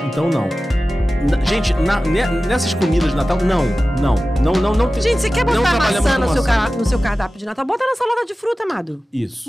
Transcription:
0.00 0.12 C#3 medium
0.00 0.67 C#3 medium
0.00 0.31 F3 medium
0.00 0.50 A#3 medium
0.00 0.67 A#3 medium
0.00 0.70 C#4 loud
0.00 0.67 F4 medium
0.00 0.28 C5 medium
0.00 0.67 C5 medium
0.00 1.47 D#5 medium
0.00 0.70 F5 loud
0.13 0.71 C#3 medium
0.13 closed hi-hat medium
0.22 0.56 C#5 medium
0.32 0.69 F3 medium
0.32 closed hi-hat medium
0.50 0.70 A#3 medium
0.50 1.83 C5 medium
0.50 closed hi-hat medium
0.50 open hi-hat medium
0.58 closed hi-hat medium
0.64 closed hi-hat soft
0.70 0.99 F1 loud
0.70 1.65 F3 loud
0.70 3.75 F3 medium
0.70 3.75 C4 medium
0.70 3.75 G4 medium
0.70 6.82 C5 medium
0.70 2.24 F5 medium
0.70 kick loud
0.70 closed hi-hat medium
0.89 1.08 G3 medium
0.89 closed hi-hat medium
1.00 1.27 F1 loud
1.00 kick medium
1.09 1.85 G#3 medium
1.09 closed hi-hat medium
1.28 1.65 F1 loud
1.28 2.24 C4 medium
1.28 kick medium
1.28 closed hi-hat medium
1.47 2.43 F4 loud
1.47 3.00 D#5 medium
1.47 snare loud
1.47 clap loud
1.47 closed hi-hat medium
1.66 2.55 F1 loud
1.66 2.23 F3 medium
1.66 kick loud
1.66 closed hi-hat medium
1.77 2.12 C#5 medium
1.85 2.04 G3 medium
1.85 closed hi-hat medium
2.05 2.61 G#3 medium
2.05 3.36 C5 medium
2.05 closed hi-hat medium
2.24 3.19 F3 medium
2.24 3.77 F5 loud
2.24 closed hi-hat medium
2.43 3.38 G3 medium
2.43 closed hi-hat medium
2.54 2.80 F2 medium
2.62 3.58 G#3 medium
2.62 closed hi-hat medium
2.82 3.78 C4 medium
2.82 snare loud
2.82 clap medium
2.82 closed hi-hat soft
2.92 3.19 F1 loud
2.92 kick medium
2.92 closed hi-hat medium
3.01 3.78 F4 loud
3.01 4.54 D#5 medium
3.01 snare loud
3.01 clap loud
3.01 closed hi-hat medium
3.20 3.76 F1 loud
3.20 3.77 F3 medium
3.20 closed hi-hat medium
3.30 3.65 C#5 medium
3.30 snare medium
3.39 3.78 G3 medium
3.39 closed hi-hat medium
3.59 3.78 G#3 medium
3.59 4.90 C5 medium
3.59 open hi-hat medium
3.78 4.06 A#1 loud
3.78 4.73 C#3 loud
3.78 6.83 C#3 medium
3.78 6.83 A#3 medium
3.78 6.83 F4 medium
3.78 5.31 F5 loud
3.78 kick loud
3.78 closed hi-hat medium
3.97 4.92 F3 medium
3.97 closed hi-hat medium
4.07 4.35 A#1 loud
4.07 kick loud
4.17 5.11 A#3 medium
4.17 closed hi-hat medium
4.36 4.73 A#1 loud
4.36 4.54 C4 medium
4.36 kick loud
4.36 closed hi-hat medium
4.55 5.51 C#4 loud
4.55 6.08 D#5 medium
4.55 snare loud
4.55 clap loud
4.55 closed hi-hat medium
4.74 5.86 A#1 loud
4.74 5.31 C#3 medium
4.74 kick loud
4.74 closed hi-hat medium
4.84 5.18 C#5 medium
4.93 5.50 F3 medium
4.93 closed hi-hat medium
5.12 5.69 A#3 medium
5.12 6.44 C5 medium
5.12 closed hi-hat medium
5.32 6.27 C#3 medium
5.32 6.05 F5 loud
5.32 closed hi-hat medium
5.51 6.46 F3 medium
5.51 closed hi-hat medium
5.70 6.65 A#3 medium
5.70 closed hi-hat medium
5.89 6.09 C4 medium
5.89 snare loud
5.89 clap medium
5.89 closed hi-hat medium
5.96 6.20 A#1 loud
5.96 kick medium
5.96 closed hi-hat medium
6.02 closed hi-hat soft
6.08 6.86 C#4 loud
6.08 6.36 D#5 medium
6.08 snare loud
6.08 clap loud
6.08 closed hi-hat medium
6.19 6.27 C#2 loud
6.28 6.46 G#1 loud
6.28 6.85 C#3 medium
6.28 closed hi-hat medium
6.38 6.65 C#5 medium
6.47 6.66 A#1 loud
6.47 6.84 F3 medium
6.47 kick medium
6.47 closed hi-hat medium
6.66 6.86 A#3 medium
6.66 6.81 C5 medium
6.66 closed hi-hat medium
6.66 open hi-hat medium
6.73 closed hi-hat medium
6.79 closed hi-hat soft
6.85 7.21 F1 loud
6.85 7.04 F3 medium
6.85 7.04 G3 medium
6.85 7.04 G#3 medium
6.85 7.04 C4 medium
6.85 7.04 G4 medium
6.85 7.04 C5 medium
6.85 kick loud
6.85 crash medium

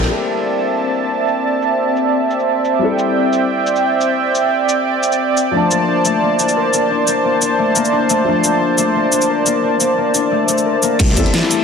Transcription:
0.00 3.13 A#3 loud
0.00 2.03 D4 medium
0.00 1.87 A#4 medium
0.00 snare soft
0.06 2.77 G3 medium
0.06 2.79 C4 medium
0.06 5.50 C4 medium
0.06 2.80 E4 medium
0.06 10.96 D5 medium
0.06 5.50 E5 medium
0.06 2.79 A5 medium
0.11 2.81 A4 medium
0.60 cabasa medium
0.94 cabasa medium
1.03 cabasa soft
1.28 cabasa medium
1.62 cabasa medium
1.96 cabasa medium
2.31 cabasa medium
2.40 cabasa soft
2.65 cabasa soft
2.79 5.51 G3 medium
2.79 5.52 C4 medium
2.79 5.53 E4 medium
2.79 5.52 G5 medium
2.84 5.54 A4 medium
2.99 cabasa medium
3.33 cabasa medium
3.67 cabasa medium
3.76 cabasa soft
4.01 cabasa medium
4.35 cabasa medium
4.69 cabasa medium
5.03 cabasa medium
5.12 cabasa soft
5.37 cabasa medium
5.51 8.23 F3 medium
5.51 5.77 A3 medium
5.51 8.25 D4 medium
5.51 10.96 C5 medium
5.51 10.96 A5 medium
5.57 8.26 A5 medium
5.71 6.11 A#3 medium
5.71 cabasa medium
5.88 6.39 D4 medium
6.05 6.28 A3 medium
6.05 cabasa medium
6.22 6.73 A#3 medium
6.39 6.90 D4 medium
6.39 cabasa medium
6.49 cabasa soft
6.57 7.65 A#4 medium
6.73 7.07 A#3 medium
6.73 cabasa medium
6.91 7.41 D4 medium
7.08 7.24 A#3 medium
7.08 cabasa medium
7.25 7.65 A#3 medium
7.42 7.92 D4 medium
7.42 cabasa medium
7.59 7.82 A3 medium
7.76 8.16 A#3 loud
7.76 cabasa medium
7.85 cabasa soft
7.93 8.61 D4 loud
8.10 8.26 A3 medium
8.10 cabasa medium
8.24 10.96 F3 medium
8.24 8.50 A3 medium
8.24 10.98 D4 medium
8.30 10.99 A5 medium
8.44 8.84 A#3 medium
8.44 cabasa medium
8.61 9.12 D4 medium
8.78 9.01 A3 medium
8.78 cabasa medium
8.95 9.46 A#3 medium
9.12 9.63 D4 loud
9.12 cabasa medium
9.21 cabasa soft
9.29 10.38 A#4 medium
9.46 9.80 A#3 medium
9.46 cabasa medium
9.63 10.14 D4 medium
9.80 9.97 A#3 medium
9.80 cabasa medium
9.98 10.38 A#3 medium
10.15 11.63 D4 medium
10.15 cabasa medium
10.32 10.48 A3 medium
10.49 10.72 A3 loud
10.49 cabasa medium
10.58 cabasa soft
10.66 11.06 A#4 medium
10.83 11.06 A#3 loud
10.83 cabasa medium
10.99 11.15 C2 loud
10.99 11.63 D5 medium
10.99 11.63 E5 medium
10.99 11.63 A5 medium
10.99 kick loud
10.99 closed hi-hat loud
10.99 crash loud
10.99 ride medium
11.09 snare medium
11.14 11.25 E2 loud
11.14 11.63 G3 medium
11.14 11.63 C4 medium
11.14 11.63 E4 medium
11.14 kick medium
11.14 closed hi-hat medium
11.14 ride medium
11.14 cabasa medium
11.19 11.63 A4 loud
11.26 closed hi-hat soft
11.34 11.63 E4 medium
11.34 snare loud
11.34 closed hi-hat loud
11.34 ride medium
11.43 snare medium
11.43 snare soft
11.51 11.63 A3 medium
11.51 closed hi-hat medium
11.51 ride medium
11.51 cabasa medium

